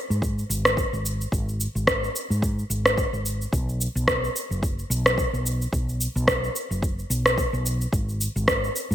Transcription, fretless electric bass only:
0, 0, Header, 1, 2, 480
1, 0, Start_track
1, 0, Tempo, 550459
1, 1153, Time_signature, 4, 2, 24, 8
1, 7803, End_track
2, 0, Start_track
2, 0, Title_t, "Fretless electric bass"
2, 0, Program_c, 0, 35
2, 88, Note_on_c, 0, 44, 71
2, 369, Note_off_c, 0, 44, 0
2, 431, Note_on_c, 0, 32, 88
2, 725, Note_off_c, 0, 32, 0
2, 808, Note_on_c, 0, 32, 81
2, 1089, Note_off_c, 0, 32, 0
2, 1152, Note_on_c, 0, 32, 87
2, 1445, Note_off_c, 0, 32, 0
2, 1527, Note_on_c, 0, 32, 83
2, 1808, Note_off_c, 0, 32, 0
2, 2008, Note_on_c, 0, 44, 78
2, 2288, Note_off_c, 0, 44, 0
2, 2352, Note_on_c, 0, 32, 91
2, 2645, Note_off_c, 0, 32, 0
2, 2727, Note_on_c, 0, 32, 76
2, 3008, Note_off_c, 0, 32, 0
2, 3075, Note_on_c, 0, 35, 94
2, 3366, Note_off_c, 0, 35, 0
2, 3447, Note_on_c, 0, 35, 93
2, 3728, Note_off_c, 0, 35, 0
2, 3928, Note_on_c, 0, 30, 75
2, 4209, Note_off_c, 0, 30, 0
2, 4272, Note_on_c, 0, 35, 87
2, 4565, Note_off_c, 0, 35, 0
2, 4648, Note_on_c, 0, 35, 80
2, 4929, Note_off_c, 0, 35, 0
2, 4992, Note_on_c, 0, 35, 90
2, 5285, Note_off_c, 0, 35, 0
2, 5367, Note_on_c, 0, 35, 97
2, 5648, Note_off_c, 0, 35, 0
2, 5846, Note_on_c, 0, 30, 73
2, 6128, Note_off_c, 0, 30, 0
2, 6190, Note_on_c, 0, 35, 85
2, 6484, Note_off_c, 0, 35, 0
2, 6565, Note_on_c, 0, 35, 91
2, 6847, Note_off_c, 0, 35, 0
2, 6911, Note_on_c, 0, 32, 89
2, 7205, Note_off_c, 0, 32, 0
2, 7287, Note_on_c, 0, 32, 84
2, 7568, Note_off_c, 0, 32, 0
2, 7766, Note_on_c, 0, 44, 78
2, 7803, Note_off_c, 0, 44, 0
2, 7803, End_track
0, 0, End_of_file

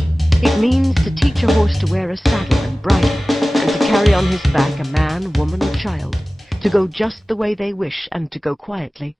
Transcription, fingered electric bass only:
0, 0, Header, 1, 2, 480
1, 0, Start_track
1, 0, Key_signature, -5, "major"
1, 0, Tempo, 516351
1, 1855, Time_signature, 4, 2, 24, 8
1, 8172, End_track
2, 0, Start_track
2, 0, Title_t, "Fingered electric bass"
2, 0, Program_c, 0, 33
2, 0, Note_on_c, 0, 39, 104
2, 122, Note_off_c, 0, 39, 0
2, 178, Note_on_c, 0, 39, 100
2, 455, Note_off_c, 0, 39, 0
2, 656, Note_on_c, 0, 41, 96
2, 841, Note_off_c, 0, 41, 0
2, 895, Note_on_c, 0, 51, 98
2, 1081, Note_off_c, 0, 51, 0
2, 1255, Note_on_c, 0, 41, 86
2, 1348, Note_off_c, 0, 41, 0
2, 1381, Note_on_c, 0, 39, 87
2, 1564, Note_off_c, 0, 39, 0
2, 1617, Note_on_c, 0, 31, 97
2, 1801, Note_off_c, 0, 31, 0
2, 2094, Note_on_c, 0, 32, 114
2, 2257, Note_off_c, 0, 32, 0
2, 2334, Note_on_c, 0, 32, 102
2, 2498, Note_off_c, 0, 32, 0
2, 2693, Note_on_c, 0, 32, 98
2, 2796, Note_off_c, 0, 32, 0
2, 2813, Note_on_c, 0, 32, 94
2, 2976, Note_off_c, 0, 32, 0
2, 3774, Note_on_c, 0, 37, 100
2, 3959, Note_off_c, 0, 37, 0
2, 4134, Note_on_c, 0, 49, 102
2, 4226, Note_off_c, 0, 49, 0
2, 4256, Note_on_c, 0, 49, 95
2, 4440, Note_off_c, 0, 49, 0
2, 4616, Note_on_c, 0, 37, 84
2, 4707, Note_off_c, 0, 37, 0
2, 4974, Note_on_c, 0, 39, 89
2, 5159, Note_off_c, 0, 39, 0
2, 5214, Note_on_c, 0, 37, 90
2, 5306, Note_off_c, 0, 37, 0
2, 5337, Note_on_c, 0, 32, 91
2, 5428, Note_off_c, 0, 32, 0
2, 5454, Note_on_c, 0, 28, 92
2, 5546, Note_off_c, 0, 28, 0
2, 5574, Note_on_c, 0, 29, 92
2, 5666, Note_off_c, 0, 29, 0
2, 5699, Note_on_c, 0, 30, 108
2, 5882, Note_off_c, 0, 30, 0
2, 6058, Note_on_c, 0, 42, 102
2, 6149, Note_off_c, 0, 42, 0
2, 6170, Note_on_c, 0, 42, 97
2, 6357, Note_off_c, 0, 42, 0
2, 6538, Note_on_c, 0, 44, 92
2, 6629, Note_off_c, 0, 44, 0
2, 6658, Note_on_c, 0, 42, 92
2, 6841, Note_off_c, 0, 42, 0
2, 7015, Note_on_c, 0, 46, 78
2, 7107, Note_off_c, 0, 46, 0
2, 7255, Note_on_c, 0, 34, 88
2, 7347, Note_off_c, 0, 34, 0
2, 7379, Note_on_c, 0, 28, 102
2, 7470, Note_off_c, 0, 28, 0
2, 7495, Note_on_c, 0, 29, 81
2, 7587, Note_off_c, 0, 29, 0
2, 8172, End_track
0, 0, End_of_file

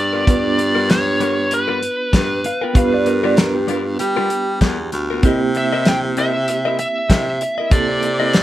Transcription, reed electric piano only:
0, 0, Header, 1, 2, 480
1, 0, Start_track
1, 0, Tempo, 619835
1, 217, Time_signature, 4, 2, 24, 8
1, 6527, End_track
2, 0, Start_track
2, 0, Title_t, "Reed electric piano"
2, 0, Program_c, 0, 4
2, 0, Note_on_c, 0, 59, 59
2, 0, Note_on_c, 0, 62, 58
2, 0, Note_on_c, 0, 65, 59
2, 0, Note_on_c, 0, 71, 73
2, 179, Note_off_c, 0, 59, 0
2, 183, Note_off_c, 0, 62, 0
2, 188, Note_off_c, 0, 65, 0
2, 192, Note_off_c, 0, 71, 0
2, 204, Note_on_c, 0, 59, 64
2, 211, Note_on_c, 0, 62, 60
2, 220, Note_on_c, 0, 65, 62
2, 229, Note_on_c, 0, 71, 75
2, 2099, Note_off_c, 0, 59, 0
2, 2102, Note_off_c, 0, 62, 0
2, 2107, Note_off_c, 0, 65, 0
2, 2111, Note_off_c, 0, 71, 0
2, 2120, Note_on_c, 0, 59, 77
2, 2129, Note_on_c, 0, 62, 63
2, 2138, Note_on_c, 0, 65, 66
2, 2145, Note_on_c, 0, 71, 80
2, 4017, Note_off_c, 0, 59, 0
2, 4022, Note_off_c, 0, 62, 0
2, 4026, Note_off_c, 0, 65, 0
2, 4030, Note_off_c, 0, 71, 0
2, 4047, Note_on_c, 0, 58, 75
2, 4057, Note_on_c, 0, 60, 73
2, 4065, Note_on_c, 0, 64, 70
2, 4072, Note_on_c, 0, 67, 85
2, 5941, Note_off_c, 0, 58, 0
2, 5946, Note_off_c, 0, 60, 0
2, 5950, Note_off_c, 0, 64, 0
2, 5954, Note_off_c, 0, 67, 0
2, 5963, Note_on_c, 0, 58, 59
2, 5972, Note_on_c, 0, 60, 53
2, 5981, Note_on_c, 0, 64, 55
2, 5988, Note_on_c, 0, 69, 72
2, 6527, Note_off_c, 0, 58, 0
2, 6527, Note_off_c, 0, 60, 0
2, 6527, Note_off_c, 0, 64, 0
2, 6527, Note_off_c, 0, 69, 0
2, 6527, End_track
0, 0, End_of_file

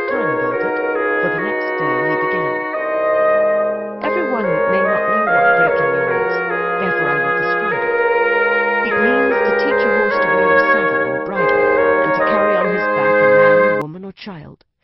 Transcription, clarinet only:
0, 0, Header, 1, 2, 480
1, 0, Start_track
1, 0, Tempo, 877193
1, 52, Time_signature, 6, 3, 24, 8
1, 1973, Tempo, 829876
1, 3413, Tempo, 808625
1, 6293, Tempo, 854701
1, 7904, End_track
2, 0, Start_track
2, 0, Title_t, "Clarinet"
2, 0, Program_c, 0, 71
2, 46, Note_on_c, 0, 73, 70
2, 283, Note_on_c, 0, 70, 67
2, 291, Note_off_c, 0, 73, 0
2, 520, Note_on_c, 0, 68, 61
2, 528, Note_off_c, 0, 70, 0
2, 758, Note_on_c, 0, 66, 65
2, 766, Note_off_c, 0, 68, 0
2, 1406, Note_off_c, 0, 66, 0
2, 1499, Note_on_c, 0, 75, 82
2, 2045, Note_off_c, 0, 75, 0
2, 2211, Note_on_c, 0, 72, 66
2, 2457, Note_on_c, 0, 73, 62
2, 2466, Note_off_c, 0, 72, 0
2, 2693, Note_on_c, 0, 75, 70
2, 2702, Note_off_c, 0, 73, 0
2, 2932, Note_off_c, 0, 75, 0
2, 2935, Note_on_c, 0, 77, 85
2, 3171, Note_on_c, 0, 73, 76
2, 3180, Note_off_c, 0, 77, 0
2, 3406, Note_on_c, 0, 70, 73
2, 3415, Note_off_c, 0, 73, 0
2, 3656, Note_on_c, 0, 68, 66
2, 3665, Note_off_c, 0, 70, 0
2, 4366, Note_off_c, 0, 68, 0
2, 4370, Note_on_c, 0, 70, 88
2, 5084, Note_on_c, 0, 68, 72
2, 5092, Note_off_c, 0, 70, 0
2, 5317, Note_on_c, 0, 70, 79
2, 5326, Note_off_c, 0, 68, 0
2, 5489, Note_off_c, 0, 70, 0
2, 5561, Note_on_c, 0, 72, 86
2, 5798, Note_on_c, 0, 73, 98
2, 5806, Note_off_c, 0, 72, 0
2, 6373, Note_off_c, 0, 73, 0
2, 6518, Note_on_c, 0, 72, 89
2, 6755, Note_on_c, 0, 73, 85
2, 6764, Note_off_c, 0, 72, 0
2, 6991, Note_off_c, 0, 73, 0
2, 6994, Note_on_c, 0, 75, 83
2, 7228, Note_on_c, 0, 72, 107
2, 7236, Note_off_c, 0, 75, 0
2, 7904, Note_off_c, 0, 72, 0
2, 7904, End_track
0, 0, End_of_file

